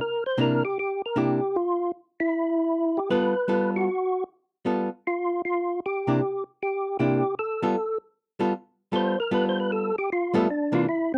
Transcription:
0.01 0.24 A#4 medium
0.26 0.39 C5 medium
0.38 0.61 C3 medium
0.38 0.61 A#3 medium
0.38 0.61 D4 medium
0.38 0.62 E4 medium
0.38 0.63 A#4 medium
0.65 0.78 G4 medium
0.79 1.02 G4 medium
1.06 1.18 A#4 medium
1.16 1.39 C3 soft
1.16 1.39 A#3 medium
1.16 1.39 D4 medium
1.16 1.39 E4 medium
1.16 1.57 G4 medium
1.56 1.92 F4 medium
2.20 2.99 E4 medium
2.97 3.10 G4 medium
3.10 3.33 G3 medium
3.10 3.33 B3 medium
3.10 3.33 F4 medium
3.10 3.34 A4 medium
3.10 3.71 B4 medium
3.48 3.87 G3 medium
3.48 3.87 B3 medium
3.48 3.88 F4 medium
3.48 3.88 A4 medium
3.76 4.24 F#4 medium
4.65 4.88 G3 soft
4.65 4.88 B3 medium
4.65 4.88 F4 medium
4.65 4.89 A4 medium
5.07 5.42 F4 medium
5.45 5.80 F4 medium
5.86 6.44 G4 medium
6.07 6.19 C3 medium
6.07 6.20 A#3 medium
6.07 6.20 D4 medium
6.07 6.20 E4 medium
6.63 6.97 G4 medium
6.99 7.22 C3 medium
6.99 7.22 A#3 medium
6.99 7.22 D4 medium
6.99 7.22 E4 medium
6.99 7.35 G4 medium
7.39 7.98 A4 medium
7.62 7.75 G3 medium
7.62 7.75 B3 medium
7.62 7.75 F4 medium
7.62 7.75 A4 medium
8.39 8.52 G3 medium
8.39 8.52 B3 medium
8.39 8.52 F4 medium
8.39 8.52 A4 medium
8.92 9.15 G3 medium
8.92 9.16 B3 medium
8.92 9.15 F4 medium
8.92 9.16 A4 medium
8.92 9.19 C5 medium
9.20 9.32 A#4 medium
9.31 9.90 G3 medium
9.31 9.91 B3 medium
9.31 9.91 F4 medium
9.31 9.91 A4 medium
9.31 9.45 B4 medium
9.49 9.59 C5 medium
9.60 9.71 B4 medium
9.72 9.96 A4 medium
9.98 10.10 G4 medium
10.12 10.35 F4 medium
10.34 10.46 G3 medium
10.34 10.49 A3 soft
10.34 10.46 B3 medium
10.34 10.47 F4 medium
10.34 10.47 A4 medium
10.50 10.74 D4 medium
10.72 10.85 C3 medium
10.72 10.85 E3 medium
10.72 10.85 A#3 medium
10.72 10.85 D4 medium
10.72 10.87 F4 medium
10.89 11.12 E4 medium
11.14 11.17 C4 medium

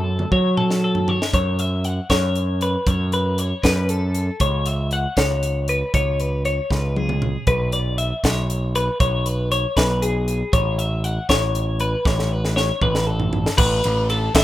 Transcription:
0.00 0.24 F#2 medium
0.00 0.32 A4 medium
0.19 mid tom medium
0.32 1.18 F#3 medium
0.32 0.57 C#5 medium
0.32 kick medium
0.57 0.83 A4 medium
0.57 mid tom medium
0.70 snare medium
0.84 1.09 A4 medium
0.95 floor tom medium
1.08 1.33 C#5 medium
1.08 floor tom medium
1.22 snare medium
1.34 1.99 F#2 medium
1.34 1.60 C#5 medium
1.34 kick medium
1.34 closed hi-hat medium
1.59 1.85 E5 medium
1.59 closed hi-hat soft
1.84 2.10 F#5 medium
1.84 closed hi-hat soft
2.10 2.75 F#2 medium
2.10 2.62 C#5 medium
2.10 kick medium
2.10 snare medium
2.10 closed hi-hat medium
2.35 closed hi-hat soft
2.61 2.87 B4 medium
2.61 closed hi-hat medium
2.87 3.52 F#2 medium
2.87 3.13 C#5 medium
2.87 kick medium
2.87 closed hi-hat medium
3.12 3.39 B4 medium
3.12 closed hi-hat medium
3.38 3.64 C#5 medium
3.38 closed hi-hat medium
3.63 4.29 F#2 medium
3.63 3.90 B4 medium
3.63 kick medium
3.63 snare medium
3.63 closed hi-hat medium
3.89 4.41 A4 medium
3.89 closed hi-hat medium
4.15 closed hi-hat medium
4.40 5.05 C#2 medium
4.40 4.67 C#5 medium
4.40 kick medium
4.40 closed hi-hat medium
4.66 4.92 E5 medium
4.66 closed hi-hat medium
4.91 5.18 F#5 medium
4.91 closed hi-hat medium
5.17 5.82 C#2 medium
5.17 5.69 C#5 medium
5.17 kick medium
5.17 snare medium
5.17 closed hi-hat medium
5.43 closed hi-hat medium
5.68 5.94 B4 medium
5.68 closed hi-hat medium
5.94 6.59 C#2 medium
5.94 6.21 C#5 medium
5.94 kick medium
5.94 closed hi-hat medium
6.20 6.45 B4 medium
6.20 closed hi-hat soft
6.45 6.71 C#5 medium
6.45 closed hi-hat soft
6.71 7.35 C#2 medium
6.71 6.97 B4 medium
6.71 kick medium
6.71 snare soft
6.96 7.47 G#4 medium
6.96 high tom medium
7.09 mid tom medium
7.22 mid tom medium
7.47 8.12 B1 medium
7.47 7.73 B4 medium
7.47 kick medium
7.47 closed hi-hat medium
7.72 7.98 D5 medium
7.72 closed hi-hat medium
7.98 8.24 E5 medium
7.98 closed hi-hat medium
8.24 8.88 B1 medium
8.24 8.75 C#5 medium
8.24 kick medium
8.24 snare medium
8.24 closed hi-hat medium
8.50 closed hi-hat medium
8.75 9.00 B4 medium
8.75 closed hi-hat medium
9.00 9.65 B1 medium
9.00 9.26 C#5 medium
9.00 kick medium
9.00 closed hi-hat medium
9.26 9.51 B4 medium
9.26 closed hi-hat medium
9.52 9.76 C#5 medium
9.52 closed hi-hat medium
9.77 10.42 B1 medium
9.77 10.03 B4 medium
9.77 kick medium
9.77 snare medium
9.77 closed hi-hat medium
10.02 10.53 G#4 medium
10.02 closed hi-hat medium
10.28 closed hi-hat medium
10.53 11.18 A1 medium
10.53 10.79 C#5 medium
10.53 kick medium
10.53 closed hi-hat medium
10.79 11.04 E5 medium
10.79 closed hi-hat medium
11.04 11.29 F#5 medium
11.04 closed hi-hat medium
11.29 11.94 A1 medium
11.29 11.80 C#5 medium
11.29 kick medium
11.29 snare medium
11.29 closed hi-hat medium
11.55 closed hi-hat medium
11.80 12.06 B4 medium
11.80 closed hi-hat soft
12.05 12.70 A1 medium
12.05 12.32 C#5 medium
12.05 kick medium
12.05 snare soft
12.19 snare soft
12.32 12.56 B4 medium
12.45 snare medium
12.56 12.82 C#5 medium
12.56 snare medium
12.81 13.47 A1 medium
12.81 13.07 B4 medium
12.81 kick medium
12.81 mid tom medium
12.95 snare medium
13.07 13.57 A4 medium
13.20 floor tom medium
13.33 floor tom medium
13.46 snare medium
13.58 13.80 A1 loud
13.58 14.09 B4 medium
13.58 kick loud
13.58 crash loud
13.84 14.28 A1 medium
13.84 ride medium
14.10 14.35 A4 medium
14.10 ride medium
14.35 14.43 A1 loud
14.35 14.43 E5 medium
14.35 kick medium
14.35 snare loud
14.35 ride loud

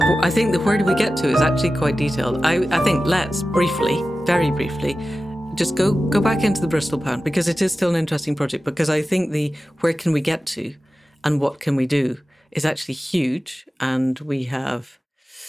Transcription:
0.01 1.32 D#2 medium
0.01 0.64 A5 medium
0.01 0.67 A6 loud
0.47 1.18 A#3 soft
0.67 0.89 G5 medium
0.67 0.90 G6 medium
0.87 1.32 C4 soft
0.87 1.33 G4 soft
0.87 1.32 F5 medium
0.87 1.35 F6 medium
1.34 2.77 C2 medium
1.34 2.76 D#5 medium
1.34 2.79 D#6 loud
1.84 2.61 A3 soft
2.31 2.77 C4 soft
2.31 2.77 G4 soft
2.77 4.33 D2 medium
2.77 3.51 D5 medium
2.77 3.55 D6 medium
3.31 4.15 G3 soft
3.54 3.80 C5 medium
3.54 3.81 C6 medium
3.79 4.33 A#3 soft
3.79 4.33 G4 soft
3.79 4.32 A#4 medium
3.79 4.35 A#5 medium
4.34 5.85 D2 soft
4.34 6.23 A4 medium
4.34 6.26 A5 medium
4.96 6.02 A3 soft
5.62 6.23 C4 soft
5.62 6.23 F#4 soft
5.78 8.79 G1 soft
5.86 8.87 D2 soft
5.94 8.95 G3 soft
6.03 9.04 A#3 soft
6.11 9.11 D4 soft
6.19 9.20 G4 soft
6.24 9.25 G5 medium

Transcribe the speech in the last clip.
i think the where do we get to is actually quite detailed. I i think let's briefly very briefly just go go back into the bristol pound because it is still an interesting project because i think the where can we get to and what can we do is actually huge and we have